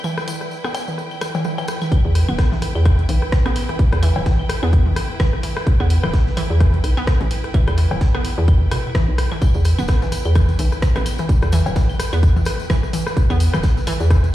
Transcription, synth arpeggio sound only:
0.04 0.08 E3 loud
0.28 0.31 E3 medium
0.64 0.67 B3 loud
0.88 0.90 E3 medium
1.21 1.25 E3 medium
1.35 1.38 E3 loud
1.45 1.49 E3 loud
1.58 1.60 E3 loud
1.82 1.84 E3 medium
1.92 1.95 E3 medium
2.29 2.31 B3 loud
2.52 2.54 E3 medium
2.85 2.89 E3 loud
3.09 3.13 E3 medium
3.46 3.48 B3 loud
3.69 3.71 E3 medium
4.03 4.06 E3 loud
4.26 4.30 E3 medium
4.63 4.66 B3 loud
4.86 4.88 E3 medium
5.20 5.23 E3 loud
5.43 5.47 E3 medium
5.80 5.83 B3 loud
6.03 6.05 E3 medium
6.37 6.41 E3 loud
6.60 6.64 E3 medium
6.97 7.00 B3 loud
7.21 7.23 E3 medium
7.54 7.58 E3 loud
7.78 7.81 E3 medium
8.14 8.17 B3 loud
8.38 8.40 E3 medium
8.71 8.75 B2 medium
8.95 9.00 E3 loud
9.32 9.34 E3 medium
9.42 9.45 E3 medium
9.79 9.81 B3 loud
10.02 10.04 E3 medium
10.36 10.39 E3 loud
10.59 10.63 E3 medium
10.96 10.98 B3 loud
11.19 11.21 E3 medium
11.53 11.56 E3 loud
11.76 11.80 E3 medium
12.13 12.16 B3 loud
12.36 12.38 E3 medium
12.70 12.74 E3 loud
12.93 12.97 E3 medium
13.30 13.33 B3 loud
13.54 13.56 E3 medium
13.87 13.91 E3 loud
14.10 14.14 E3 medium

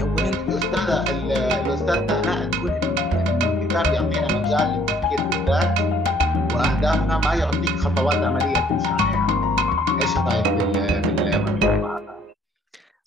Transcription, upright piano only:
0.00 0.13 G#3 medium
0.00 0.13 G#4 medium
0.00 0.13 G#5 medium
0.19 0.42 C4 medium
0.19 0.43 C5 medium
0.19 0.43 D#5 medium
0.48 0.60 F3 medium
0.48 0.60 F4 medium
0.48 0.60 F5 medium
0.63 0.87 A3 medium
0.63 0.87 A4 medium
0.63 0.87 C5 medium
0.92 1.16 F3 medium
0.92 1.16 F4 medium
0.92 1.16 F5 medium
1.22 1.45 G#3 medium
1.22 1.46 G#4 medium
1.22 1.46 A#4 medium
1.50 1.74 G3 medium
1.50 1.75 G4 medium
1.50 1.75 G5 medium
1.80 2.04 A#3 medium
1.80 2.04 A#4 medium
1.80 2.04 C#5 medium
2.10 2.22 G#3 medium
2.10 2.22 G#4 medium
2.10 2.22 G#5 medium
2.24 2.66 F3 medium
2.24 2.66 A#3 medium
2.24 2.66 C4 medium
2.68 2.82 D#5 medium
2.82 3.38 F3 medium
2.82 3.38 G3 soft
2.82 3.38 C#4 medium
2.82 2.97 C#5 medium
2.97 3.12 F5 loud
3.13 3.26 E5 medium
3.28 3.41 D5 medium
3.41 3.83 G3 medium
3.41 3.83 G#3 soft
3.41 3.84 D#4 medium
3.41 3.56 D#5 medium
3.56 3.70 G4 medium
3.71 3.85 C5 medium
3.85 3.99 D#5 loud
3.99 4.19 F3 medium
3.99 4.20 G3 soft
3.99 4.20 C#4 medium
3.99 4.14 C#5 medium
4.15 4.29 D5 medium
4.30 4.44 D#5 medium
4.44 4.58 F5 loud
4.58 4.78 F3 medium
4.58 4.78 A#3 medium
4.58 4.79 C4 medium
4.58 4.73 G5 medium
4.74 4.88 A#4 medium
4.88 5.03 D#5 medium
5.03 5.17 G#5 loud
5.18 5.60 F3 medium
5.18 5.60 G3 medium
5.18 5.60 C#4 medium
5.18 5.32 G5 medium
5.32 5.47 A#4 medium
5.47 5.61 C#5 medium
5.62 5.76 F5 medium
5.76 5.96 G3 medium
5.76 5.96 G#3 soft
5.76 5.97 D#4 medium
5.76 5.91 D#5 medium
5.91 6.05 F5 medium
6.06 6.19 G5 medium
6.20 6.48 G5 medium
6.34 6.76 F3 medium
6.34 6.77 G3 medium
6.34 6.77 C#4 medium
6.93 7.13 F3 medium
6.93 7.13 A#3 medium
6.93 7.14 C4 medium
7.52 7.94 F3 medium
7.52 7.94 G3 medium
7.52 7.95 C#4 medium
8.11 8.30 G3 medium
8.11 8.31 G#3 medium
8.11 8.31 D#4 medium
8.11 8.26 D#5 medium
8.26 8.40 F5 medium
8.41 8.55 G5 medium
8.55 8.69 G#5 loud
8.70 9.25 F3 medium
8.70 9.26 G3 medium
8.70 9.26 C#4 medium
8.70 8.84 G5 medium
8.84 8.99 A#5 medium
9.00 9.13 C#6 loud
9.13 9.28 B5 loud
9.27 9.69 F3 medium
9.27 9.70 A#3 medium
9.27 9.70 C4 medium
9.27 9.43 C6 loud
9.43 9.57 A#5 loud
9.58 9.67 C6 medium
9.68 9.77 C#6 loud
9.78 9.87 C6 medium
9.87 10.29 F3 medium
9.87 10.29 G3 medium
9.87 10.29 C#4 medium
9.87 10.01 C#6 medium
10.02 10.16 A#5 loud
10.17 10.30 G5 medium
10.31 10.45 D#5 medium
10.45 11.00 G3 medium
10.45 11.01 G#3 medium
10.45 11.01 D#4 medium
10.45 11.00 F5 medium
11.04 11.59 F3 medium
11.04 11.60 G3 medium
11.04 11.60 C#4 medium
11.62 11.75 G#3 medium
11.62 11.75 D#4 medium
11.62 11.76 F4 medium
11.62 11.76 G#4 medium
11.62 11.76 C5 medium
11.62 11.76 D#5 loud

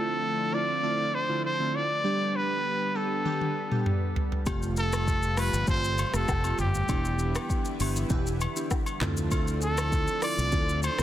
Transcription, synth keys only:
0.00 0.46 D3 loud
0.00 0.46 A3 medium
0.00 0.46 C4 medium
0.00 0.46 E4 medium
0.00 0.46 F4 loud
0.53 0.81 D3 medium
0.53 0.81 A3 medium
0.53 0.81 C4 medium
0.53 0.81 E4 medium
0.53 0.81 F4 medium
0.83 1.04 D3 loud
0.83 1.04 A3 medium
0.83 1.04 C4 medium
0.83 1.04 E4 medium
0.83 1.05 F4 loud
1.29 1.50 D3 medium
1.29 1.50 A3 medium
1.29 1.50 C4 medium
1.29 1.50 E4 medium
1.29 1.50 F4 medium
1.59 1.80 D3 medium
1.59 1.80 A3 medium
1.59 1.80 C4 medium
1.59 1.80 E4 medium
1.59 1.80 F4 medium
2.04 2.88 G3 loud
2.04 2.88 B3 medium
2.04 2.88 D4 medium
2.04 2.88 G4 loud
2.95 3.23 G3 medium
2.95 3.23 B3 medium
2.95 3.23 D4 medium
2.95 3.23 G4 medium
3.25 3.47 G3 loud
3.25 3.47 B3 medium
3.25 3.47 D4 medium
3.25 3.47 G4 loud
3.71 3.92 G3 medium
3.71 3.92 B3 medium
3.71 3.92 D4 medium
3.71 3.92 G4 medium
4.46 5.30 A3 loud
4.46 5.30 C4 medium
4.46 5.31 F4 medium
4.46 5.31 G4 loud
5.37 5.65 A3 medium
5.37 5.65 C4 medium
5.37 5.66 F4 medium
5.37 5.66 G4 medium
5.67 5.89 A3 medium
5.67 5.89 C4 medium
5.67 5.89 F4 medium
5.67 5.89 G4 loud
6.14 6.34 A3 medium
6.14 6.35 C4 medium
6.14 6.35 F4 medium
6.14 6.35 G4 medium
6.44 6.65 A3 medium
6.44 6.65 C4 medium
6.44 6.65 F4 medium
6.44 6.65 G4 medium
6.89 7.73 B3 loud
6.89 7.73 D4 medium
6.89 7.73 E4 medium
6.89 7.73 G4 loud
7.80 8.08 B3 medium
7.80 8.08 D4 medium
7.80 8.08 E4 medium
7.80 8.08 G4 medium
8.10 8.32 B3 loud
8.10 8.32 D4 medium
8.10 8.32 E4 medium
8.10 8.32 G4 loud
8.56 8.77 B3 medium
8.56 8.77 D4 medium
8.56 8.77 E4 medium
8.56 8.77 G4 medium
9.01 9.29 C4 medium
9.01 9.29 E4 medium
9.01 9.29 F4 medium
9.01 9.29 A4 loud
9.31 10.15 C4 loud
9.31 10.15 E4 medium
9.31 10.15 F4 medium
9.31 10.15 A4 loud
10.22 10.50 C4 medium
10.22 10.50 E4 medium
10.22 10.50 F4 medium
10.22 10.51 A4 medium
10.52 10.74 C4 loud
10.52 10.74 E4 medium
10.52 10.74 F4 medium
10.52 10.74 A4 loud
10.98 11.02 C4 medium
10.98 11.02 E4 medium
10.98 11.02 F4 medium
10.98 11.02 A4 medium

